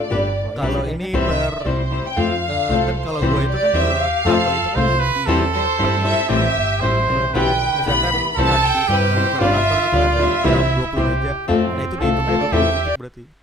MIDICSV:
0, 0, Header, 1, 5, 480
1, 0, Start_track
1, 0, Key_signature, -1, "major"
1, 0, Tempo, 517241
1, 103, Time_signature, 2, 2, 24, 8
1, 2984, Key_signature, 0, "major"
1, 12023, End_track
2, 0, Start_track
2, 0, Title_t, "Violin section"
2, 0, Program_c, 0, 48
2, 0, Note_on_c, 0, 74, 66
2, 552, Note_off_c, 0, 74, 0
2, 1076, Note_on_c, 0, 76, 80
2, 1450, Note_off_c, 0, 76, 0
2, 1480, Note_on_c, 0, 74, 50
2, 1537, Note_off_c, 0, 74, 0
2, 1560, Note_on_c, 0, 72, 74
2, 1906, Note_off_c, 0, 72, 0
2, 1910, Note_on_c, 0, 79, 77
2, 2018, Note_on_c, 0, 77, 79
2, 2019, Note_off_c, 0, 79, 0
2, 2511, Note_on_c, 0, 69, 69
2, 2733, Note_off_c, 0, 69, 0
2, 2746, Note_off_c, 0, 77, 0
2, 2751, Note_on_c, 0, 72, 74
2, 3200, Note_off_c, 0, 72, 0
2, 3244, Note_on_c, 0, 74, 91
2, 3476, Note_off_c, 0, 74, 0
2, 3478, Note_on_c, 0, 76, 88
2, 3706, Note_on_c, 0, 77, 88
2, 3716, Note_off_c, 0, 76, 0
2, 4658, Note_off_c, 0, 77, 0
2, 5146, Note_on_c, 0, 72, 95
2, 5582, Note_off_c, 0, 72, 0
2, 5617, Note_on_c, 0, 76, 88
2, 5841, Note_off_c, 0, 76, 0
2, 5852, Note_on_c, 0, 76, 86
2, 6543, Note_off_c, 0, 76, 0
2, 6816, Note_on_c, 0, 79, 92
2, 7264, Note_off_c, 0, 79, 0
2, 7300, Note_on_c, 0, 83, 90
2, 7707, Note_off_c, 0, 83, 0
2, 7718, Note_on_c, 0, 83, 65
2, 7777, Note_off_c, 0, 83, 0
2, 7784, Note_on_c, 0, 81, 105
2, 8022, Note_off_c, 0, 81, 0
2, 8027, Note_on_c, 0, 79, 96
2, 8258, Note_off_c, 0, 79, 0
2, 8272, Note_on_c, 0, 71, 82
2, 8490, Note_on_c, 0, 72, 81
2, 8504, Note_off_c, 0, 71, 0
2, 8712, Note_off_c, 0, 72, 0
2, 8739, Note_on_c, 0, 74, 92
2, 8857, Note_off_c, 0, 74, 0
2, 8858, Note_on_c, 0, 76, 88
2, 9189, Note_off_c, 0, 76, 0
2, 9223, Note_on_c, 0, 74, 75
2, 9339, Note_off_c, 0, 74, 0
2, 9351, Note_on_c, 0, 74, 83
2, 9455, Note_off_c, 0, 74, 0
2, 9475, Note_on_c, 0, 76, 78
2, 10182, Note_off_c, 0, 76, 0
2, 11387, Note_on_c, 0, 72, 70
2, 11496, Note_off_c, 0, 72, 0
2, 11503, Note_on_c, 0, 74, 79
2, 11556, Note_off_c, 0, 74, 0
2, 11616, Note_on_c, 0, 76, 73
2, 11914, Note_off_c, 0, 76, 0
2, 11951, Note_on_c, 0, 74, 74
2, 12023, Note_off_c, 0, 74, 0
2, 12023, End_track
3, 0, Start_track
3, 0, Title_t, "Trumpet"
3, 0, Program_c, 1, 56
3, 2978, Note_on_c, 1, 67, 78
3, 3907, Note_off_c, 1, 67, 0
3, 3946, Note_on_c, 1, 69, 89
3, 4413, Note_on_c, 1, 72, 102
3, 4427, Note_off_c, 1, 69, 0
3, 4639, Note_on_c, 1, 71, 108
3, 4653, Note_off_c, 1, 72, 0
3, 4882, Note_on_c, 1, 69, 90
3, 4896, Note_off_c, 1, 71, 0
3, 5835, Note_on_c, 1, 67, 88
3, 5849, Note_off_c, 1, 69, 0
3, 6314, Note_on_c, 1, 72, 90
3, 6328, Note_off_c, 1, 67, 0
3, 6813, Note_on_c, 1, 71, 73
3, 6827, Note_off_c, 1, 72, 0
3, 7527, Note_off_c, 1, 71, 0
3, 7761, Note_on_c, 1, 69, 100
3, 8241, Note_on_c, 1, 67, 102
3, 8255, Note_off_c, 1, 69, 0
3, 8716, Note_on_c, 1, 65, 97
3, 8730, Note_off_c, 1, 67, 0
3, 9689, Note_on_c, 1, 64, 79
3, 9703, Note_off_c, 1, 65, 0
3, 10163, Note_off_c, 1, 64, 0
3, 10169, Note_on_c, 1, 67, 77
3, 10623, Note_off_c, 1, 67, 0
3, 10654, Note_on_c, 1, 60, 76
3, 11135, Note_on_c, 1, 69, 95
3, 11149, Note_off_c, 1, 60, 0
3, 11621, Note_on_c, 1, 67, 94
3, 11635, Note_off_c, 1, 69, 0
3, 12023, Note_off_c, 1, 67, 0
3, 12023, End_track
4, 0, Start_track
4, 0, Title_t, "Nylon-string guitar"
4, 0, Program_c, 2, 24
4, 95, Note_on_c, 2, 55, 62
4, 100, Note_on_c, 2, 62, 63
4, 101, Note_on_c, 2, 67, 61
4, 108, Note_on_c, 2, 71, 70
4, 243, Note_off_c, 2, 55, 0
4, 246, Note_off_c, 2, 62, 0
4, 246, Note_off_c, 2, 67, 0
4, 250, Note_off_c, 2, 71, 0
4, 578, Note_on_c, 2, 55, 56
4, 584, Note_on_c, 2, 62, 60
4, 591, Note_on_c, 2, 67, 63
4, 593, Note_on_c, 2, 71, 55
4, 722, Note_off_c, 2, 55, 0
4, 725, Note_off_c, 2, 62, 0
4, 728, Note_off_c, 2, 67, 0
4, 729, Note_off_c, 2, 71, 0
4, 1053, Note_on_c, 2, 48, 62
4, 1056, Note_on_c, 2, 52, 65
4, 1056, Note_on_c, 2, 55, 70
4, 1057, Note_on_c, 2, 60, 71
4, 1061, Note_on_c, 2, 64, 77
4, 1064, Note_on_c, 2, 72, 78
4, 1198, Note_off_c, 2, 48, 0
4, 1199, Note_off_c, 2, 52, 0
4, 1199, Note_off_c, 2, 55, 0
4, 1200, Note_off_c, 2, 60, 0
4, 1202, Note_off_c, 2, 64, 0
4, 1203, Note_off_c, 2, 72, 0
4, 1530, Note_on_c, 2, 55, 48
4, 1536, Note_on_c, 2, 60, 57
4, 1539, Note_on_c, 2, 64, 48
4, 1544, Note_on_c, 2, 72, 57
4, 1675, Note_off_c, 2, 55, 0
4, 1678, Note_off_c, 2, 60, 0
4, 1680, Note_off_c, 2, 64, 0
4, 1682, Note_off_c, 2, 72, 0
4, 1770, Note_on_c, 2, 55, 39
4, 1780, Note_on_c, 2, 60, 47
4, 1781, Note_on_c, 2, 64, 42
4, 1791, Note_on_c, 2, 72, 49
4, 1913, Note_off_c, 2, 55, 0
4, 1919, Note_off_c, 2, 60, 0
4, 1919, Note_off_c, 2, 64, 0
4, 1924, Note_off_c, 2, 72, 0
4, 2008, Note_on_c, 2, 57, 56
4, 2011, Note_on_c, 2, 53, 58
4, 2014, Note_on_c, 2, 60, 55
4, 2015, Note_on_c, 2, 65, 55
4, 2017, Note_on_c, 2, 72, 54
4, 2155, Note_off_c, 2, 57, 0
4, 2157, Note_off_c, 2, 53, 0
4, 2158, Note_off_c, 2, 60, 0
4, 2158, Note_off_c, 2, 65, 0
4, 2160, Note_off_c, 2, 72, 0
4, 2495, Note_on_c, 2, 57, 47
4, 2505, Note_on_c, 2, 60, 38
4, 2507, Note_on_c, 2, 65, 45
4, 2513, Note_on_c, 2, 72, 47
4, 2643, Note_off_c, 2, 57, 0
4, 2648, Note_off_c, 2, 60, 0
4, 2649, Note_off_c, 2, 65, 0
4, 2652, Note_off_c, 2, 72, 0
4, 2985, Note_on_c, 2, 48, 60
4, 2986, Note_on_c, 2, 52, 66
4, 2988, Note_on_c, 2, 55, 55
4, 2990, Note_on_c, 2, 60, 70
4, 2993, Note_on_c, 2, 64, 70
4, 2994, Note_on_c, 2, 72, 70
4, 3132, Note_off_c, 2, 48, 0
4, 3133, Note_off_c, 2, 52, 0
4, 3134, Note_off_c, 2, 55, 0
4, 3135, Note_off_c, 2, 60, 0
4, 3136, Note_off_c, 2, 64, 0
4, 3137, Note_off_c, 2, 72, 0
4, 3467, Note_on_c, 2, 55, 42
4, 3472, Note_on_c, 2, 60, 52
4, 3477, Note_on_c, 2, 64, 41
4, 3483, Note_on_c, 2, 72, 54
4, 3614, Note_off_c, 2, 55, 0
4, 3617, Note_off_c, 2, 60, 0
4, 3619, Note_off_c, 2, 64, 0
4, 3622, Note_off_c, 2, 72, 0
4, 3952, Note_on_c, 2, 53, 68
4, 3952, Note_on_c, 2, 57, 63
4, 3956, Note_on_c, 2, 60, 74
4, 3959, Note_on_c, 2, 65, 74
4, 3961, Note_on_c, 2, 72, 73
4, 4092, Note_off_c, 2, 53, 0
4, 4092, Note_off_c, 2, 57, 0
4, 4095, Note_off_c, 2, 60, 0
4, 4096, Note_off_c, 2, 65, 0
4, 4097, Note_off_c, 2, 72, 0
4, 4422, Note_on_c, 2, 57, 52
4, 4424, Note_on_c, 2, 60, 65
4, 4429, Note_on_c, 2, 65, 56
4, 4432, Note_on_c, 2, 72, 75
4, 4566, Note_off_c, 2, 57, 0
4, 4566, Note_off_c, 2, 60, 0
4, 4569, Note_off_c, 2, 65, 0
4, 4571, Note_off_c, 2, 72, 0
4, 4893, Note_on_c, 2, 52, 80
4, 4900, Note_on_c, 2, 55, 86
4, 4904, Note_on_c, 2, 60, 94
4, 4905, Note_on_c, 2, 64, 84
4, 4907, Note_on_c, 2, 72, 92
4, 5037, Note_off_c, 2, 52, 0
4, 5040, Note_off_c, 2, 55, 0
4, 5043, Note_off_c, 2, 60, 0
4, 5043, Note_off_c, 2, 64, 0
4, 5044, Note_off_c, 2, 72, 0
4, 5371, Note_on_c, 2, 55, 59
4, 5377, Note_on_c, 2, 60, 50
4, 5380, Note_on_c, 2, 64, 55
4, 5383, Note_on_c, 2, 72, 59
4, 5514, Note_off_c, 2, 55, 0
4, 5517, Note_off_c, 2, 60, 0
4, 5518, Note_off_c, 2, 64, 0
4, 5520, Note_off_c, 2, 72, 0
4, 5598, Note_on_c, 2, 55, 49
4, 5602, Note_on_c, 2, 60, 41
4, 5612, Note_on_c, 2, 72, 51
4, 5613, Note_on_c, 2, 64, 50
4, 5745, Note_off_c, 2, 55, 0
4, 5747, Note_off_c, 2, 60, 0
4, 5752, Note_off_c, 2, 64, 0
4, 5752, Note_off_c, 2, 72, 0
4, 5832, Note_on_c, 2, 45, 62
4, 5835, Note_on_c, 2, 55, 70
4, 5837, Note_on_c, 2, 52, 72
4, 5842, Note_on_c, 2, 60, 75
4, 5843, Note_on_c, 2, 64, 78
4, 5844, Note_on_c, 2, 72, 78
4, 5984, Note_off_c, 2, 45, 0
4, 5986, Note_off_c, 2, 55, 0
4, 5987, Note_off_c, 2, 52, 0
4, 5989, Note_off_c, 2, 60, 0
4, 5990, Note_off_c, 2, 64, 0
4, 5990, Note_off_c, 2, 72, 0
4, 6325, Note_on_c, 2, 55, 50
4, 6329, Note_on_c, 2, 60, 48
4, 6333, Note_on_c, 2, 64, 49
4, 6340, Note_on_c, 2, 72, 52
4, 6475, Note_off_c, 2, 55, 0
4, 6478, Note_off_c, 2, 60, 0
4, 6480, Note_off_c, 2, 64, 0
4, 6483, Note_off_c, 2, 72, 0
4, 6575, Note_on_c, 2, 55, 49
4, 6580, Note_on_c, 2, 60, 52
4, 6582, Note_on_c, 2, 64, 45
4, 6586, Note_on_c, 2, 72, 52
4, 6720, Note_off_c, 2, 55, 0
4, 6722, Note_off_c, 2, 60, 0
4, 6723, Note_off_c, 2, 64, 0
4, 6725, Note_off_c, 2, 72, 0
4, 6818, Note_on_c, 2, 47, 69
4, 6820, Note_on_c, 2, 52, 72
4, 6823, Note_on_c, 2, 59, 60
4, 6824, Note_on_c, 2, 67, 72
4, 6826, Note_on_c, 2, 64, 72
4, 6830, Note_on_c, 2, 71, 69
4, 6964, Note_off_c, 2, 47, 0
4, 6965, Note_off_c, 2, 52, 0
4, 6967, Note_off_c, 2, 59, 0
4, 6967, Note_off_c, 2, 67, 0
4, 6968, Note_off_c, 2, 64, 0
4, 6970, Note_off_c, 2, 71, 0
4, 7297, Note_on_c, 2, 59, 57
4, 7304, Note_on_c, 2, 64, 57
4, 7307, Note_on_c, 2, 67, 45
4, 7310, Note_on_c, 2, 71, 49
4, 7443, Note_off_c, 2, 59, 0
4, 7446, Note_off_c, 2, 64, 0
4, 7447, Note_off_c, 2, 67, 0
4, 7449, Note_off_c, 2, 71, 0
4, 7540, Note_on_c, 2, 59, 37
4, 7546, Note_on_c, 2, 64, 51
4, 7552, Note_on_c, 2, 67, 42
4, 7558, Note_on_c, 2, 71, 48
4, 7682, Note_off_c, 2, 59, 0
4, 7685, Note_off_c, 2, 64, 0
4, 7688, Note_off_c, 2, 67, 0
4, 7691, Note_off_c, 2, 71, 0
4, 7775, Note_on_c, 2, 48, 68
4, 7778, Note_on_c, 2, 52, 65
4, 7780, Note_on_c, 2, 55, 62
4, 7782, Note_on_c, 2, 60, 64
4, 7786, Note_on_c, 2, 64, 68
4, 7788, Note_on_c, 2, 72, 75
4, 7921, Note_off_c, 2, 48, 0
4, 7922, Note_off_c, 2, 52, 0
4, 7923, Note_off_c, 2, 55, 0
4, 7925, Note_off_c, 2, 60, 0
4, 7927, Note_off_c, 2, 64, 0
4, 7927, Note_off_c, 2, 72, 0
4, 8251, Note_on_c, 2, 55, 48
4, 8256, Note_on_c, 2, 60, 52
4, 8261, Note_on_c, 2, 72, 63
4, 8263, Note_on_c, 2, 64, 64
4, 8397, Note_off_c, 2, 55, 0
4, 8400, Note_off_c, 2, 60, 0
4, 8402, Note_off_c, 2, 72, 0
4, 8403, Note_off_c, 2, 64, 0
4, 8498, Note_on_c, 2, 55, 38
4, 8504, Note_on_c, 2, 60, 55
4, 8506, Note_on_c, 2, 64, 47
4, 8515, Note_on_c, 2, 72, 55
4, 8638, Note_off_c, 2, 55, 0
4, 8641, Note_off_c, 2, 60, 0
4, 8642, Note_off_c, 2, 64, 0
4, 8647, Note_off_c, 2, 72, 0
4, 8726, Note_on_c, 2, 55, 68
4, 8728, Note_on_c, 2, 62, 69
4, 8732, Note_on_c, 2, 65, 64
4, 8735, Note_on_c, 2, 71, 78
4, 8874, Note_off_c, 2, 55, 0
4, 8875, Note_off_c, 2, 62, 0
4, 8877, Note_off_c, 2, 65, 0
4, 8879, Note_off_c, 2, 71, 0
4, 9204, Note_on_c, 2, 55, 54
4, 9209, Note_on_c, 2, 62, 51
4, 9216, Note_on_c, 2, 65, 69
4, 9217, Note_on_c, 2, 71, 54
4, 9353, Note_off_c, 2, 55, 0
4, 9356, Note_off_c, 2, 62, 0
4, 9359, Note_off_c, 2, 65, 0
4, 9360, Note_off_c, 2, 71, 0
4, 9451, Note_on_c, 2, 55, 43
4, 9456, Note_on_c, 2, 62, 53
4, 9460, Note_on_c, 2, 65, 41
4, 9463, Note_on_c, 2, 71, 51
4, 9594, Note_off_c, 2, 55, 0
4, 9596, Note_off_c, 2, 62, 0
4, 9598, Note_off_c, 2, 65, 0
4, 9600, Note_off_c, 2, 71, 0
4, 9686, Note_on_c, 2, 48, 64
4, 9691, Note_on_c, 2, 52, 76
4, 9691, Note_on_c, 2, 55, 76
4, 9697, Note_on_c, 2, 64, 82
4, 9697, Note_on_c, 2, 72, 66
4, 9698, Note_on_c, 2, 60, 72
4, 9833, Note_off_c, 2, 48, 0
4, 9835, Note_off_c, 2, 52, 0
4, 9835, Note_off_c, 2, 55, 0
4, 9838, Note_off_c, 2, 64, 0
4, 9839, Note_off_c, 2, 60, 0
4, 9839, Note_off_c, 2, 72, 0
4, 10171, Note_on_c, 2, 55, 52
4, 10177, Note_on_c, 2, 60, 60
4, 10180, Note_on_c, 2, 64, 55
4, 10188, Note_on_c, 2, 72, 56
4, 10319, Note_off_c, 2, 55, 0
4, 10322, Note_off_c, 2, 60, 0
4, 10324, Note_off_c, 2, 64, 0
4, 10328, Note_off_c, 2, 72, 0
4, 10652, Note_on_c, 2, 53, 75
4, 10656, Note_on_c, 2, 57, 77
4, 10659, Note_on_c, 2, 60, 66
4, 10659, Note_on_c, 2, 65, 83
4, 10663, Note_on_c, 2, 69, 72
4, 10803, Note_off_c, 2, 53, 0
4, 10805, Note_off_c, 2, 57, 0
4, 10806, Note_off_c, 2, 60, 0
4, 10807, Note_off_c, 2, 65, 0
4, 10809, Note_off_c, 2, 69, 0
4, 11141, Note_on_c, 2, 57, 51
4, 11144, Note_on_c, 2, 60, 52
4, 11153, Note_on_c, 2, 65, 60
4, 11153, Note_on_c, 2, 69, 63
4, 11287, Note_off_c, 2, 57, 0
4, 11289, Note_off_c, 2, 60, 0
4, 11293, Note_off_c, 2, 65, 0
4, 11293, Note_off_c, 2, 69, 0
4, 11389, Note_on_c, 2, 57, 42
4, 11394, Note_on_c, 2, 60, 46
4, 11400, Note_on_c, 2, 65, 46
4, 11406, Note_on_c, 2, 69, 49
4, 11529, Note_off_c, 2, 57, 0
4, 11531, Note_off_c, 2, 60, 0
4, 11535, Note_off_c, 2, 65, 0
4, 11538, Note_off_c, 2, 69, 0
4, 11621, Note_on_c, 2, 52, 65
4, 11622, Note_on_c, 2, 57, 68
4, 11627, Note_on_c, 2, 60, 76
4, 11630, Note_on_c, 2, 64, 73
4, 11637, Note_on_c, 2, 69, 62
4, 11766, Note_off_c, 2, 52, 0
4, 11767, Note_off_c, 2, 57, 0
4, 11769, Note_off_c, 2, 60, 0
4, 11771, Note_off_c, 2, 64, 0
4, 11774, Note_off_c, 2, 69, 0
4, 12023, End_track
5, 0, Start_track
5, 0, Title_t, "Picked electric bass"
5, 0, Program_c, 3, 34
5, 105, Note_on_c, 3, 31, 80
5, 413, Note_off_c, 3, 31, 0
5, 575, Note_on_c, 3, 35, 53
5, 885, Note_off_c, 3, 35, 0
5, 1052, Note_on_c, 3, 36, 102
5, 1363, Note_off_c, 3, 36, 0
5, 1534, Note_on_c, 3, 36, 74
5, 1844, Note_off_c, 3, 36, 0
5, 2016, Note_on_c, 3, 41, 92
5, 2329, Note_off_c, 3, 41, 0
5, 2494, Note_on_c, 3, 36, 60
5, 2812, Note_off_c, 3, 36, 0
5, 2979, Note_on_c, 3, 36, 78
5, 3296, Note_off_c, 3, 36, 0
5, 3466, Note_on_c, 3, 40, 70
5, 3777, Note_off_c, 3, 40, 0
5, 3944, Note_on_c, 3, 41, 84
5, 4253, Note_off_c, 3, 41, 0
5, 4414, Note_on_c, 3, 36, 90
5, 4724, Note_off_c, 3, 36, 0
5, 4893, Note_on_c, 3, 40, 83
5, 5201, Note_off_c, 3, 40, 0
5, 5374, Note_on_c, 3, 43, 67
5, 5682, Note_off_c, 3, 43, 0
5, 5847, Note_on_c, 3, 33, 93
5, 6004, Note_off_c, 3, 33, 0
5, 6088, Note_on_c, 3, 31, 69
5, 6305, Note_off_c, 3, 31, 0
5, 6338, Note_on_c, 3, 33, 59
5, 6557, Note_off_c, 3, 33, 0
5, 6580, Note_on_c, 3, 35, 54
5, 6795, Note_off_c, 3, 35, 0
5, 6815, Note_on_c, 3, 35, 82
5, 7129, Note_off_c, 3, 35, 0
5, 7299, Note_on_c, 3, 35, 58
5, 7610, Note_off_c, 3, 35, 0
5, 7769, Note_on_c, 3, 36, 90
5, 8082, Note_off_c, 3, 36, 0
5, 8247, Note_on_c, 3, 43, 77
5, 8559, Note_off_c, 3, 43, 0
5, 8732, Note_on_c, 3, 31, 92
5, 9044, Note_off_c, 3, 31, 0
5, 9211, Note_on_c, 3, 38, 81
5, 9522, Note_off_c, 3, 38, 0
5, 9695, Note_on_c, 3, 36, 87
5, 10006, Note_off_c, 3, 36, 0
5, 10173, Note_on_c, 3, 36, 64
5, 10490, Note_off_c, 3, 36, 0
5, 10667, Note_on_c, 3, 41, 102
5, 10979, Note_off_c, 3, 41, 0
5, 11140, Note_on_c, 3, 36, 68
5, 11452, Note_off_c, 3, 36, 0
5, 11621, Note_on_c, 3, 40, 80
5, 11931, Note_off_c, 3, 40, 0
5, 12023, End_track
0, 0, End_of_file